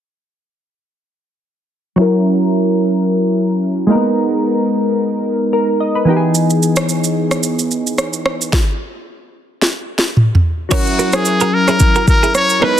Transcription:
1.96 3.84 F#3 medium
1.96 3.85 C#4 medium
1.96 3.86 E4 medium
2.01 3.87 A#4 medium
3.87 5.48 G#3 medium
3.87 3.96 A#3 medium
3.87 5.50 D#4 medium
3.92 5.53 B3 medium
3.92 5.51 A#4 medium
5.53 5.79 A#4 medium
5.80 5.95 D#5 medium
5.95 6.21 B4 medium
6.05 8.21 E3 medium
6.05 8.21 B3 medium
6.05 8.22 D#4 medium
6.10 6.16 G4 medium
6.17 8.26 G#4 medium
6.35 shaker medium
6.50 shaker soft
6.63 shaker medium
6.76 cross-stick loud
6.76 shaker medium
6.89 shaker medium
7.04 shaker medium
7.31 cross-stick medium
7.31 shaker medium
7.43 shaker medium
7.59 shaker soft
7.71 shaker soft
7.87 shaker medium
7.98 cross-stick medium
7.98 shaker medium
8.13 shaker soft
8.26 cross-stick medium
8.41 shaker medium
8.53 kick loud
8.53 snare medium
9.62 snare medium
9.99 snare medium
10.17 mid tom medium
10.35 floor tom medium
10.69 12.57 F#3 medium
10.69 12.58 C#4 medium
10.69 12.59 E4 medium
10.69 11.16 F#4 medium
10.69 10.80 A#4 medium
10.69 10.80 C#5 loud
10.69 kick loud
10.69 crash medium
10.69 shaker medium
10.74 12.60 A#4 medium
10.87 shaker soft
10.99 11.07 F#4 medium
10.99 11.07 A#4 medium
10.99 shaker medium
11.13 11.55 G#4 medium
11.13 cross-stick loud
11.13 shaker medium
11.25 shaker medium
11.40 11.48 F#4 medium
11.40 11.48 A#4 medium
11.40 shaker medium
11.54 12.08 A#4 loud
11.68 11.76 E4 medium
11.68 11.75 G#4 medium
11.68 cross-stick medium
11.68 shaker medium
11.80 kick medium
11.80 shaker medium
11.95 12.03 F#4 medium
11.95 12.02 A#4 medium
11.95 shaker soft
12.08 12.34 A#4 loud
12.08 kick medium
12.08 shaker medium
12.23 12.30 E4 medium
12.23 12.29 G#4 medium
12.23 shaker medium
12.35 12.65 C#5 loud
12.35 cross-stick medium
12.35 shaker medium
12.50 shaker soft
12.60 12.79 G#3 medium
12.60 12.79 B3 medium
12.60 12.79 D#4 medium
12.60 12.71 D#4 medium
12.60 12.71 A#4 medium
12.60 12.79 B4 loud
12.60 cross-stick medium
12.65 12.79 B4 medium

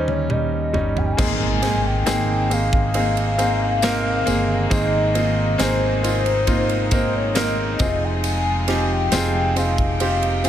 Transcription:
0.00 0.76 D#2 medium
0.00 0.70 A#2 medium
0.00 0.29 G3 medium
0.00 0.30 C#4 medium
0.00 0.30 D#4 medium
0.00 0.11 C5 medium
0.08 0.33 C#5 medium
0.08 high tom medium
0.29 0.71 G3 medium
0.29 0.72 C#4 medium
0.29 0.72 D#4 medium
0.29 1.00 D#5 medium
0.29 mid tom medium
0.73 1.15 G1 medium
0.73 1.16 G3 medium
0.73 1.16 C#4 medium
0.73 1.16 D#4 medium
0.73 floor tom medium
0.97 1.07 G#5 loud
0.97 floor tom medium
1.05 1.14 G5 medium
1.12 1.88 G#5 medium
1.17 2.03 G#1 loud
1.17 2.47 G#2 medium
1.17 7.76 C3 medium
1.17 2.47 D#3 medium
1.17 7.76 D#3 medium
1.17 10.49 G#3 medium
1.17 1.60 A#3 medium
1.17 7.76 A#3 medium
1.17 1.60 C4 medium
1.17 1.60 D#4 medium
1.17 10.49 D#4 medium
1.17 1.60 G#4 loud
1.17 kick loud
1.17 crash medium
1.17 tambourine medium
1.17 impact medium
1.62 2.04 A#3 medium
1.62 2.04 C4 medium
1.62 2.04 D#4 medium
1.62 2.05 G#4 medium
1.62 snare soft
1.62 ride medium
1.62 tambourine soft
1.86 2.54 G5 loud
2.06 4.23 G#1 medium
2.06 2.48 A#3 medium
2.06 2.48 C4 medium
2.06 2.48 D#4 medium
2.06 2.49 G#4 loud
2.06 snare loud
2.06 ride medium
2.06 tambourine medium
2.50 2.92 A#3 medium
2.50 2.92 C4 medium
2.50 2.92 D#4 medium
2.50 2.93 G#4 medium
2.50 4.72 F5 loud
2.50 ride medium
2.50 tambourine soft
2.73 kick medium
2.94 3.36 A#3 medium
2.94 3.37 C4 medium
2.94 3.37 D#4 medium
2.94 3.37 G#4 medium
2.94 ride medium
3.17 ride soft
3.38 3.80 A#3 medium
3.38 3.81 C4 medium
3.38 3.81 D#4 medium
3.38 3.81 G#4 medium
3.38 ride medium
3.38 tambourine soft
3.82 4.24 A#3 loud
3.82 4.25 C4 medium
3.82 4.25 D#4 medium
3.82 4.25 A#4 loud
3.82 snare loud
3.82 ride medium
3.82 tambourine medium
4.26 4.68 G1 medium
4.26 4.68 A#3 medium
4.26 4.69 C4 medium
4.26 4.69 D#4 medium
4.26 4.69 G#4 medium
4.26 ride medium
4.26 tambourine medium
4.70 5.56 G#1 medium
4.70 5.99 G#2 medium
4.70 5.99 D#3 medium
4.70 5.13 A#3 medium
4.70 5.13 C4 medium
4.70 5.13 D#4 medium
4.70 5.13 G#4 loud
4.70 5.63 D#5 loud
4.70 kick loud
4.70 ride medium
4.70 tambourine medium
5.14 5.57 A#3 medium
5.14 5.57 C4 medium
5.14 5.57 D#4 medium
5.14 5.57 F4 medium
5.14 ride medium
5.14 tambourine soft
5.58 7.76 G#1 medium
5.58 6.01 A#3 loud
5.58 6.01 C4 medium
5.58 6.01 D#4 medium
5.58 6.01 G#4 loud
5.58 6.93 C5 loud
5.58 snare loud
5.58 ride medium
5.58 tambourine medium
6.03 6.45 A#3 medium
6.03 6.45 C4 medium
6.03 6.45 D#4 medium
6.03 6.46 F4 medium
6.03 ride medium
6.03 tambourine medium
6.26 ride soft
6.47 6.89 A#3 medium
6.47 6.89 C4 medium
6.47 6.90 D#4 medium
6.47 6.90 F4 medium
6.47 kick medium
6.47 ride medium
6.47 tambourine soft
6.69 ride soft
6.91 7.33 A#3 medium
6.91 7.34 C4 medium
6.91 7.34 D#4 medium
6.91 7.34 A#4 medium
6.91 7.14 C5 medium
6.91 kick loud
6.91 ride medium
6.91 tambourine medium
7.16 7.39 C#5 medium
7.35 7.77 A#3 medium
7.35 7.78 C4 medium
7.35 7.78 D#4 medium
7.35 7.78 A#4 loud
7.35 8.05 D#5 loud
7.35 snare loud
7.35 ride medium
7.35 tambourine medium
7.79 9.08 F1 medium
7.79 10.49 C3 medium
7.79 9.09 C3 medium
7.79 10.49 F3 medium
7.79 8.64 C4 medium
7.79 8.64 D#4 medium
7.79 9.55 F4 medium
7.79 8.64 F4 medium
7.79 8.64 G#4 medium
7.79 kick loud
7.79 ride medium
7.79 tambourine medium
8.04 8.93 G#5 loud
8.24 ride medium
8.24 tambourine medium
8.68 9.10 C4 medium
8.68 9.10 D#4 medium
8.68 9.10 F4 medium
8.68 9.10 G4 medium
8.68 snare soft
8.68 ride medium
8.92 9.59 G5 loud
9.12 10.49 F1 loud
9.12 9.54 C4 loud
9.12 9.54 D#4 medium
9.12 9.55 F4 medium
9.12 9.55 G#4 loud
9.12 snare loud
9.12 ride medium
9.12 tambourine medium
9.56 9.98 C4 medium
9.56 9.99 D#4 medium
9.56 9.99 F4 medium
9.56 9.99 G#4 medium
9.56 10.49 F5 loud
9.56 10.49 G5 medium
9.56 ride medium
9.56 tambourine soft
9.78 kick medium
9.78 ride soft
10.00 10.42 C4 medium
10.00 10.43 D#4 medium
10.00 10.43 F4 medium
10.00 10.43 G4 medium
10.00 ride medium
10.00 tambourine soft
10.23 ride soft
10.44 10.49 C4 medium
10.44 10.49 D#4 medium
10.44 10.49 F4 medium
10.44 10.49 G#4 medium
10.44 ride medium
10.44 tambourine medium

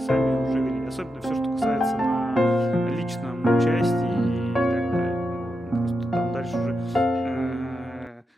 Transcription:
0.00 0.47 C3 soft
0.00 0.82 A3 soft
0.00 1.24 C4 soft
0.00 0.10 A4 soft
0.00 0.09 C5 soft
0.00 1.62 F5 medium
0.09 2.33 C2 medium
0.09 2.33 E4 soft
0.09 2.33 A4 soft
0.09 2.32 C5 medium
0.47 1.96 C3 soft
1.24 1.98 C4 medium
1.62 2.34 A3 soft
1.62 1.80 F5 medium
1.81 1.98 G5 medium
1.99 2.35 C4 medium
1.99 2.33 A5 medium
2.36 3.43 A#2 medium
2.36 3.40 F4 soft
2.36 3.48 C5 medium
2.73 3.79 F3 soft
3.44 4.16 A#2 medium
3.44 4.52 C#4 medium
3.44 4.52 F4 medium
3.44 4.59 A#4 medium
3.80 4.91 F3 soft
4.17 5.68 A#2 soft
4.55 6.89 F2 medium
4.55 6.89 F4 soft
4.55 6.52 C#5 medium
4.93 6.11 F3 soft
5.72 6.52 A#2 soft
6.13 6.91 F3 soft
6.13 6.50 F5 medium
6.53 6.92 A#2 soft
6.53 6.91 C#5 soft
6.94 8.07 F2 soft
6.94 8.07 A4 soft
6.94 8.07 C5 soft
6.94 8.07 F5 medium
7.34 8.07 C3 soft

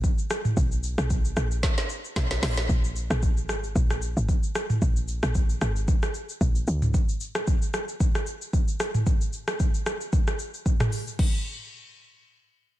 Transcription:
0.04 kick medium
0.04 shaker medium
0.18 shaker medium
0.30 cross-stick loud
0.30 shaker loud
0.45 mid tom medium
0.45 shaker medium
0.57 0.96 B1 loud
0.57 kick loud
0.57 shaker medium
0.72 shaker medium
0.83 shaker medium
0.98 1.35 B1 loud
0.98 cross-stick loud
0.98 shaker medium
1.10 kick medium
1.10 shaker medium
1.25 shaker medium
1.37 1.62 A#1 medium
1.37 cross-stick medium
1.37 shaker medium
1.51 shaker medium
1.63 kick loud
1.63 snare medium
1.63 shaker medium
1.78 snare medium
1.78 shaker medium
1.90 shaker loud
2.04 shaker medium
2.16 2.42 B1 medium
2.16 kick medium
2.16 snare medium
2.16 shaker medium
2.31 snare medium
2.31 shaker medium
2.43 2.68 A#1 medium
2.43 snare loud
2.43 open hi-hat medium
2.43 shaker loud
2.57 snare loud
2.57 shaker medium
2.69 3.09 A#1 loud
2.69 kick loud
2.69 shaker medium
2.84 shaker medium
2.96 shaker medium
3.10 3.50 A#1 loud
3.10 cross-stick loud
3.10 shaker medium
3.23 kick medium
3.23 shaker medium
3.37 shaker medium
3.49 3.74 G#1 loud
3.49 cross-stick medium
3.49 shaker loud
3.64 shaker medium
3.76 4.15 A#1 loud
3.76 kick loud
3.76 shaker medium
3.90 cross-stick medium
3.90 shaker soft
4.02 shaker loud
4.17 4.28 G#1 loud
4.17 shaker medium
4.29 kick medium
4.29 shaker medium
4.43 shaker medium
4.55 cross-stick loud
4.55 shaker loud
4.70 mid tom medium
4.70 shaker medium
4.82 5.21 A#1 loud
4.82 kick loud
4.82 shaker medium
4.96 shaker medium
5.08 shaker loud
5.23 5.60 A#1 loud
5.23 cross-stick loud
5.23 shaker medium
5.35 kick medium
5.35 shaker medium
5.49 shaker medium
5.61 5.87 G#1 loud
5.61 cross-stick medium
5.61 shaker medium
5.76 shaker medium
5.88 kick loud
5.88 shaker medium
6.03 cross-stick medium
6.03 shaker medium
6.14 shaker medium
6.29 shaker medium
6.41 6.66 A#1 loud
6.41 kick medium
6.41 shaker medium
6.55 shaker medium
6.67 6.93 D2 loud
6.67 shaker loud
6.82 mid tom medium
6.82 shaker medium
6.94 kick loud
6.94 shaker medium
7.09 shaker medium
7.21 shaker loud
7.35 cross-stick loud
7.35 shaker medium
7.47 kick loud
7.47 shaker medium
7.62 shaker medium
7.74 cross-stick medium
7.74 shaker medium
7.88 shaker medium
8.00 kick loud
8.00 shaker medium
8.15 cross-stick medium
8.15 shaker soft
8.27 shaker loud
8.42 shaker medium
8.53 kick medium
8.53 shaker medium
8.68 shaker medium
8.80 cross-stick loud
8.80 shaker loud
8.95 mid tom medium
8.95 shaker medium
9.06 kick loud
9.06 shaker medium
9.21 shaker medium
9.33 shaker loud
9.48 cross-stick loud
9.48 shaker medium
9.60 kick medium
9.60 shaker medium
9.74 shaker medium
9.86 cross-stick loud
9.86 shaker medium
10.01 shaker medium
10.13 kick loud
10.13 shaker medium
10.27 cross-stick medium
10.27 shaker soft
10.39 shaker loud
10.54 shaker medium
10.66 kick medium
10.66 shaker medium
10.80 cross-stick loud
10.80 mid tom loud
10.80 shaker medium
10.92 open hi-hat medium
10.92 shaker loud
11.07 shaker medium
11.19 kick loud
11.19 crash medium

